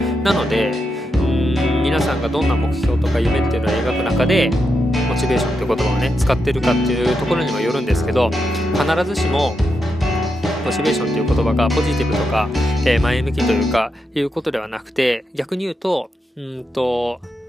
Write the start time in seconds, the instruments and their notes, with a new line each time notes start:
Already playing: fretless electric bass D2, fm electric piano D3 A3 B3 F#4
0.29 muted clean electric guitar stroke, snare, closed hi-hat
0.51 clean electric guitar B3 D4 A4
0.73 closed hi-hat
1.13 fretless electric bass D2, fm electric piano D3 F#3 C#4 E4, kick, closed hi-hat
1.56 clean electric guitar C#4 E4 F#4, closed hi-hat
1.98 snare, closed hi-hat
2.41 fretless electric bass D2, clean electric guitar C#4 E4 F#4, closed hi-hat
2.83 fretless electric bass D2, muted clean electric guitar stroke, kick, closed hi-hat
3.04 snare
3.25 clean electric guitar C#4 E4 F#4, kick, closed hi-hat
3.67 muted clean electric guitar stroke, snare, closed hi-hat
3.89 clean electric guitar C#4 E4 F#4
4.09 fretless electric bass A1, fm electric piano D3 F#3 C#4 E4, closed hi-hat
4.50 fretless electric bass B1, fm electric piano D3 A3 B3 F#4, kick, closed hi-hat, tambourine
4.93 clean electric guitar B3 D4 A4, closed hi-hat, tambourine
5.16 tambourine
5.36 snare, closed hi-hat, tambourine
5.78 fretless electric bass B1, clean electric guitar B3 D4 A4, closed hi-hat, tambourine
6.00 tambourine
6.21 muted clean electric guitar stroke, kick, closed hi-hat, tambourine
6.61 fm electric piano D3 A3 B3 F#4, clean electric guitar B3 D4 A4, closed hi-hat, tambourine
6.85 tambourine
7.04 muted clean electric guitar stroke, snare, closed hi-hat, tambourine
7.27 clean electric guitar B3 D4 A4
7.47 closed hi-hat, tambourine
7.70 tambourine
7.89 fretless electric bass E2, fm electric piano E3 G3 D4 F#4, kick, closed hi-hat, tambourine
8.32 clean electric guitar G3 D4 F#4, closed hi-hat, tambourine
8.54 tambourine
8.74 snare, closed hi-hat, tambourine
9.16 fretless electric bass E2, clean electric guitar G3 D4 F#4, closed hi-hat, tambourine
9.39 tambourine
9.58 fretless electric bass E2, muted clean electric guitar stroke, kick, closed hi-hat, tambourine
9.81 snare
10.00 clean electric guitar G3 D4 F#4, kick, closed hi-hat, tambourine
10.23 tambourine
10.43 muted clean electric guitar stroke, snare, closed hi-hat, tambourine
10.65 clean electric guitar G3 D4 F#4
10.85 fm electric piano D3 A3 B3 F#4, clean electric guitar B3 D4 A4, closed hi-hat, tambourine
11.07 tambourine
11.27 fretless electric bass D2, fm electric piano D3 A3 B3 F#4, kick, closed hi-hat, tambourine
11.70 clean electric guitar B3 D4 B4, closed hi-hat, tambourine
11.92 tambourine
12.12 snare, closed hi-hat, tambourine
12.54 fretless electric bass D2, clean electric guitar B3 D4 A4, closed hi-hat, tambourine
12.76 tambourine
12.97 muted clean electric guitar stroke, kick, closed hi-hat, tambourine
13.38 fm electric piano D3 A3 B3 F#4, clean electric guitar B3 D4 A4, closed hi-hat, tambourine
13.61 tambourine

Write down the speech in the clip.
なので、うん、皆さんがどんな目標とか夢っていうのを描く中で、モチベーションという言葉をね、使ってるかっていうところにもよるんですけど、必ずしも、モチベーションという言葉がポジティブとか、えー、前向きというか、いうことではなくて、逆に言うと、うんと、